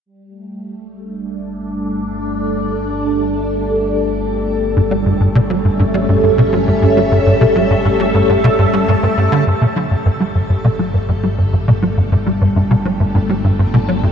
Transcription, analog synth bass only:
4.76 G2
4.91 G3
5.06 G2
5.20 G2
5.35 B2
5.50 F#3
5.65 G2
5.79 G2
5.94 G3
6.09 G2
6.23 G2
6.38 B2
6.53 F#3
6.68 G2
6.82 G2
6.97 G3
7.12 G2
7.26 G2
7.41 B2
7.56 F#3
7.70 G2
7.85 G2
8.00 G3
8.14 G2
8.29 G2
8.44 B2
8.59 G2
8.73 G3
8.88 G2
9.03 G2
9.17 G2
9.32 D3
9.47 G2
9.61 B2
9.76 F#3
9.91 G2
10.05 G2
10.20 G3
10.35 G2
10.49 G2
10.64 B2
10.79 F#3
10.94 G2
11.09 G2
11.23 G3
11.38 G2
11.53 G2
11.68 B2
11.82 F#3
11.97 G2
12.12 G2
12.26 G3
12.41 G2
12.56 G2
12.71 B2
12.85 F#3
13.00 G2
13.15 G2
13.29 G3
13.44 G2
13.59 G2
13.74 B2
13.88 F#3
14.03 G2

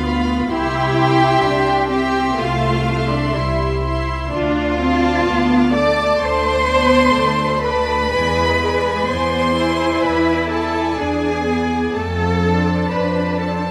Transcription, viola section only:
Already playing: B3
0.50 E4
1.44 D4
1.91 C4
2.37 A3
3.33 G3
3.83 E4
4.32 D4
4.80 C4
5.27 B3
5.72 A3
6.20 A3
6.67 B3
7.14 A3
8.10 G#3
9.08 B3
9.55 E4
10.99 D4
11.47 B3
11.96 A3
12.43 D4

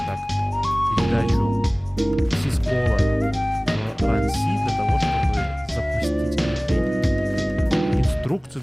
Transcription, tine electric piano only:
0.96 G3 A#3 C#4 F4 A#4
1.97 G#3 C#4 D#4 E4 A#4
2.99 G#3 C4 D#4 G4 A#4
4.00 G#3 C4 D#4 G4 A#4
6.02 A3 D4 E4 F4 C5
6.69 G3 C4 D#4 F4 A4
6.77 B4
7.71 G3 D4 D#4 F4 B4 G5
8.05 D#5

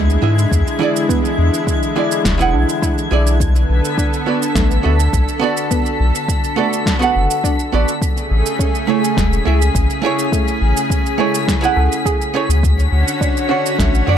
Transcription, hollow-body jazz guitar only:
0.22 E3 E4 G#4 E5
0.79 E3 E4 G#4
0.83 D5
1.96 E3 E4 G#4 D5
2.38 E3 E4 G#4 F#5
3.11 E3 E4 G#4 D5
4.26 B3 F#4 A4 D5
4.83 B3 F#4 A4 E5
5.39 B3 F#4 A4
5.44 D5
6.56 B3 F#4 A4 D5
6.99 B3 F#4 A4
7.03 F#5
7.72 B3 F#4 A4 D5
8.87 A3 E4 G#4 C#5
9.45 A3 E4 G#4 E5
10.02 A3 E4 G#4
10.06 C#5
11.18 A3 E4 G#4 C#5
11.61 A3 E4 G#4 F#5
12.34 A3 E4 G#4 C#5
13.49 D3 D4 F#4 C#5
14.07 D3 D4 F#4 D5

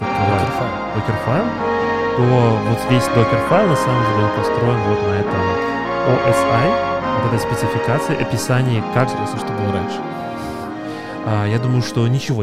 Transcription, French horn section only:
Already playing: G4
0.56 F4
0.89 D#4
1.58 A#4
2.22 G#4
2.88 C#5
3.49 C5
4.37 A#4
4.67 G#4
5.27 A#4
5.86 C#5
7.02 C5
7.31 A#4
8.79 G#4
9.38 G4
10.01 F4
10.68 D#4

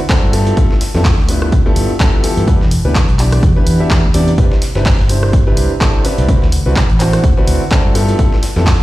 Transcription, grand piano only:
0.10 C4 D4 E4 F#4 A4
0.33 G2 B3 E4 F4 G4 A4
0.57 E4 F4 G4 A4
0.94 G2 B3 E4 F4 G4 A4
1.29 G2 B3 E4 F4 G4 B4
1.66 G2 B3 E4 F4 G4 A4
2.00 G2 B3 E4 F4 G4 A4
2.24 E3 B3 E4 F4 G4 A4
2.48 E3 B3 D4 E4 G4 B4
2.85 E3 B3 D4 E4 G4 B4
3.19 E3 B3 D4 E4 G4 D5
3.56 E3 B3 D4 E4 G4 B4
3.80 E3 B3 D4 E4 G4 E5
4.14 C3 B3 D4 E4 G4 D5
4.38 C3 C4 D4 E4 G4 B4
4.75 C3 C4 D4 E4 G4 B4
5.10 C3 C4 D4 E4 G4 C5
5.47 C3 C4 D4 E4 G4 B4
5.81 C3 C4 D4 E4 G4 A4
6.05 D3 C4 D4 E4 G4 B4
6.29 D3 C4 D4 E4 F#4 B4
6.66 D3 C4 D4 E4 F#4 B4
7.00 D3 C4 D4 E4 F#4 C5
7.37 D3 C4 D4 E4 F#4 B4
7.71 C4 D4 E4 F#4 A4
7.95 G2 B3 E4 F4 G4 A4
8.19 G2 B3 E4 F4 G4
8.56 G2 B3 E4 F4 G4 A4

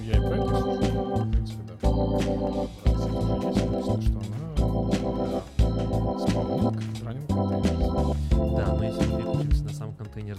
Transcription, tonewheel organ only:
0.13 G3 B3 C4 G4
1.83 G3 B3 C4 D4
2.85 G3 B3 C4 E4
4.56 G3 B3 C4 E4
5.59 G3 B3 C4 E4
7.29 G3 B3 C4 E4
8.31 F3 A3 C4 E4

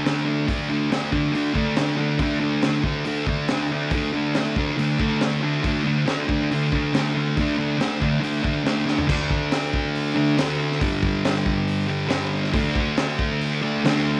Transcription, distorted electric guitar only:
0.05 D3 A3 D4
0.25 A3 D4
0.47 D3 A3 D4
0.69 A3 D4
0.91 D3 A3 D4
1.12 A3 D4
1.32 D3 A3 D4
1.53 D3 A3 D4
1.77 D3 A3 D4
1.96 A3 D4
2.19 D3 A3 D4
2.40 A3 D4
2.63 D3 A3 D4
2.84 A3 D4
3.05 D3 A3 D4
3.27 D3 A3 D4
3.49 D3 A3 D4
3.72 A3 D4
3.92 D3 A3 D4
4.13 A3 D4
4.36 D3 A3 D4
4.57 A3 D4
4.77 D3 A3 D4
4.99 D3 A3 D4
5.22 D3 A3 D4
5.42 A3 D4
5.63 D3 A3 D4
5.84 A3 D4
6.06 D3 A3 D4
6.28 A3 D4
6.51 D3 A3 D4
6.73 D3 A3 D4
6.93 D3 A3 D4
7.15 A3 D4
7.37 D3 A3 D4
7.58 A3 D4
7.77 D3 A3 D4
8.01 A3 D4
8.20 D3 A3 D4
8.43 D3 A3 D4
8.63 D3 A3 D4
8.86 A3 D4
9.07 D3 A3 D4
10.15 D3 A3 D4
10.37 D3 A3 D4
10.80 G2 D3 G3
11.87 G2 D3 G3
12.08 G2 D3 G3
12.53 D3 A3 D4
13.62 D3 A3 D4
13.84 D3 A3 D4

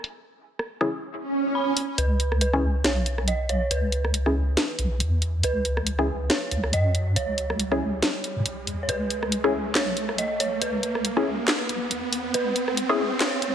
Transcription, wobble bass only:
1.98 C#2
2.85 B1
3.71 C#2
4.79 B1
5.00 E2
5.43 C#2
6.51 C#2
6.73 F#2
7.16 C#2
8.36 G#2
8.46 B1
8.67 E2
8.89 C#2
9.75 B1
10.62 C#2
11.69 B1
11.91 E2
12.34 C#2
13.42 C#2

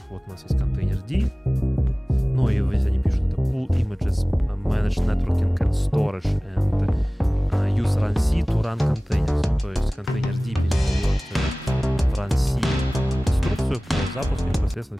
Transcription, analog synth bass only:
0.50 C2
0.82 G1
1.14 C2
1.46 C2
1.62 C2
1.78 C2
2.10 C2
2.42 C2
2.74 C2
3.05 F1
3.38 C2
3.69 F1
4.01 F1
4.17 F1
4.33 F1
4.65 F1
4.97 F1
5.29 F1
5.61 G1
5.93 D2
6.25 G1
6.56 G1
6.72 G1
6.88 G1
7.20 G1
7.52 G1
7.84 G1
8.16 D2
8.48 A1
8.80 D2
9.12 D2
9.28 D2
9.44 D2
9.76 D1
10.71 C2
11.03 G1
11.35 C2
11.67 C2
11.83 C2
11.99 C2
12.31 C2
12.63 C2
12.95 C2
13.27 F1
13.59 C2
13.90 F1
14.22 F1
14.38 F1
14.54 F1

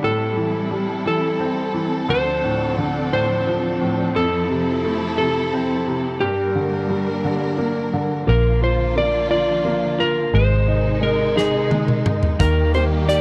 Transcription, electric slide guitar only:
0.04 A4
1.07 A4
2.10 C5
3.13 C5
4.16 A4
5.18 A4
6.20 G4
8.29 A#4
8.64 C5
8.98 D5
9.31 D5
10.00 A#4
10.35 C5
11.03 A#4
11.37 G#4
12.40 A#4
12.75 C5
13.09 D5

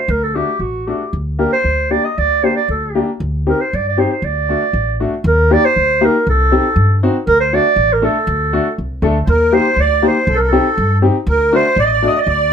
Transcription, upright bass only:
0.08 D2
0.59 A1
1.13 D2
1.64 D2
2.18 D2
2.68 D2
3.20 D2
3.73 G2
4.22 D2
4.73 A1
5.24 D#2
5.76 D2
6.27 C2
6.76 G2
7.27 D2
7.76 A1
8.27 D2
8.78 C2
9.02 D2
9.27 D#2
9.76 D2
10.27 C2
10.78 G2
11.27 D2
11.76 A1
12.27 D2

